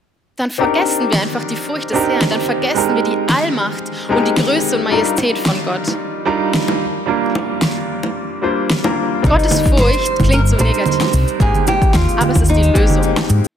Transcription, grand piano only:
0.58 C4 D4 D#4 G4 A#4
1.93 C4 D4 D#4 G4 A#4
2.74 G#3 C4 D#4 G4 A#4
4.09 G#3 C4 D#4 G4 A#4
4.90 G3 D4 D#4 F4 A#4
6.25 G3 D4 D#4 F4 A#4
7.06 G3 A#3 D4 F4 A#4
8.42 G3 A#3 D4 F4 C5
8.84 G3 A#3 D4 F4 A#4
9.22 G3 C4 D#4 A#4 D5
10.58 G3 C4 D4 D#4 A#4
11.39 G#3 A#3 C4 D#4 G4
12.74 G#3 A#3 C4 D#4 G4

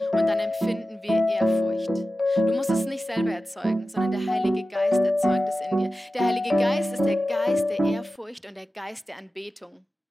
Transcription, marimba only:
0.13 E5
1.08 E5
1.40 C#5
1.88 B4
2.20 C#5
2.36 C#5
4.28 F#5
4.75 D5
4.91 D5
5.23 F#5
6.19 F#5
6.50 D5
6.98 C#5
7.30 D5
7.46 D5

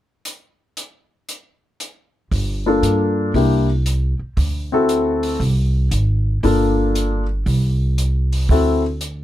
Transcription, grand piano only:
2.66 A#3 D4 F4 A4
3.35 A#3 D4 E4 G4
4.72 C4 E4 F#4 A4
6.43 A#3 D4 F4 A4
8.51 C4 E4 F#4 A4

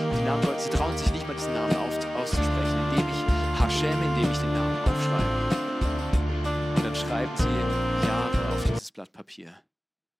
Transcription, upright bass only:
0.12 A#1
0.76 D#2
1.06 D#2
2.34 D2
3.28 D2
3.60 D2
4.86 D3
5.19 A1
5.82 D2
6.13 D2
7.40 A#1
8.34 A#1
8.66 A#1

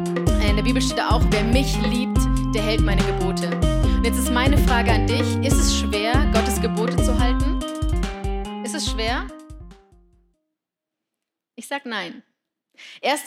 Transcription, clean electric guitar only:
Already playing: F3 F4
0.27 D#4 D#5
0.48 C4 C5
0.90 D#4 D#5
1.21 F3 F4
1.32 G3 G4
1.53 G3 G4
1.74 G#3 G#4
2.16 C4 C5
2.58 D#4 D#5
2.89 F3 F4
3.00 G3 G4
3.20 F3 F4
3.62 D#4 D#5
3.83 C4 C5
4.25 D#4 D#5
4.57 F3 F4
4.67 G3 G4
4.88 G3 G4
5.09 A#3 A#4
5.51 C#4 C#5
5.93 D#4 D#5
6.25 F3 F4
6.35 G3 G4
6.56 F3 F4
6.98 D#4 D#5
7.19 C4 C5
7.61 D#4 D#5
7.93 F3 F4
8.03 G3 G4
8.24 G3 G4
8.45 G#3 G#4
8.87 C4 C5
9.29 D#4 D#5
9.60 F3 F4
9.71 G3 G4
9.92 F3 F4
10.34 D#4 D#5

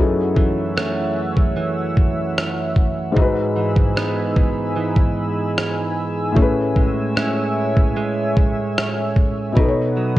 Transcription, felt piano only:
Already playing: F#3 C#4 D#4 E4 B4
0.00 G#4 A4
3.12 G#2 G#3
3.17 D#4 F#4
3.22 B4
6.32 A2 A3
6.37 C#4 G#4
6.42 B4
9.52 B2 B3
9.57 D#4 A4
9.62 B4
9.68 C#5

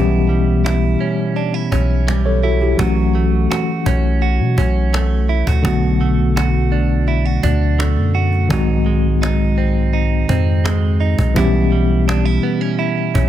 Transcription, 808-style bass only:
Already playing: B1
1.72 B1
2.79 B1
3.86 B1
4.40 B2
4.58 B1
5.47 D2
5.65 B1
7.43 D2
7.97 F#2
8.50 B1
10.29 F2
11.19 B1
11.36 B1
13.15 B1

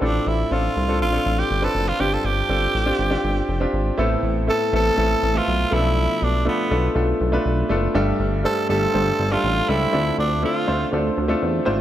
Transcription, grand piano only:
0.01 A2 C4 D4 F4 A4
0.51 C4 D4 F4 A4
0.88 C4 D4 F4 A4
1.13 C4 D4 F4 A4
1.62 C4 D4 F4 B4
1.99 G2 C4 D4 F4 G4
2.49 C4 D4 F4 A4
2.86 C4 D4 F4 G4
3.10 C4 D4 F4 G4
3.60 C4 D4 F4 G4
3.98 A2 A3 B3 C4 E4 A4
4.47 A3 B3 C4 E4 A4
4.73 A3 B3 C4 E4 A4
4.97 A3 B3 C4 E4 A4
5.34 A3 B3 C4 A4 E5
5.71 B2 F3 A3 B3 C#4 A4
5.77 D4
6.45 A3 B3 D4 F4 A4
6.70 A3 B3 D4 F4 A4
6.95 A3 B3 D4 F4 A4
7.32 A3 B3 D4 F4 B4
7.69 A3 B3 D4 F4 A4
7.94 G2 G3 A3 D4 G4 A4
8.44 G3 A3 D4 G4 C5
8.69 G3 A3 D4 G4 A4
8.93 G3 A3 D4 G4 C5
9.31 G3 A3 D4 G4 A4
9.68 G3 A3 D4 G4 A4
9.93 D3 A3 C4 D4 F4 A4
10.43 A3 C4 D4 F4 A4
10.67 A3 C4 D4 F4 C5
10.92 A3 C4 D4 F4 A4
11.28 A3 C4 D4 F4 A4
11.65 A3 C4 D4 F4 C5

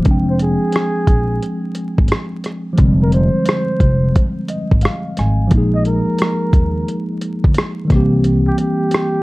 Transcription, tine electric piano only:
0.00 F3 G#3
0.06 C4 D4
0.11 G5
2.73 F3 G#3
2.79 D3 C4
2.84 G3
4.50 D#5
4.83 F5
5.19 G#5
5.47 F3 G#3
5.53 A#3 D#4
5.58 G#4
7.85 D#3 G3
7.90 E3 A#3 C4
7.96 G4

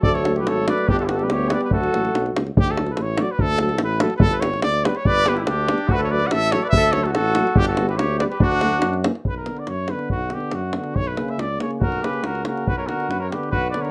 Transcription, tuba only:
0.06 D2
0.48 G#1
0.89 G1
1.31 D2
1.72 D2
1.93 A1
2.14 B1
2.34 C#2
2.55 D2
2.97 A1
3.39 D2
3.81 A1
4.22 G1
4.64 D2
5.07 G1
5.48 D2
5.90 D2
6.32 A1
6.74 D2
7.17 A1
7.58 G1
8.01 D2
8.42 D2
8.84 F#2
9.25 B1
9.69 F#2
10.11 B1
10.54 F#2
10.95 B1
11.37 C#2
11.80 B1
12.22 C#2
12.65 B1
13.09 F#2
13.51 B1

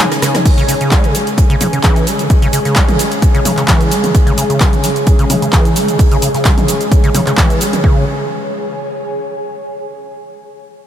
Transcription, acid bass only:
0.22 C#3
0.35 C#4
0.58 C#3
0.68 C#3
0.81 C#3
0.92 G#3
1.04 C#3
1.15 G#3
1.50 C#3
1.61 C#3
1.73 C#3
1.84 E3
2.07 G#3
2.19 C#3
2.42 C#3
2.53 C#3
2.65 C#3
2.76 G#3
2.88 C#3
2.99 G#3
3.35 C#3
3.45 C#3
3.58 C#3
3.68 E3
3.91 G#3
4.04 C#3
4.27 C#3
4.38 C#3
4.50 C#3
4.61 G#3
4.73 C#3
4.84 G#3
5.19 C#3
5.30 C#3
5.42 C#3
5.53 E3
5.76 G#3
5.88 C#3
6.12 C#3
6.22 C#3
6.35 C#3
6.45 G#3
6.58 C#3
6.68 G#3
7.04 C#3
7.15 C#3
7.27 C#3
7.38 E3
7.61 G#3
7.73 C#3
7.84 C#3

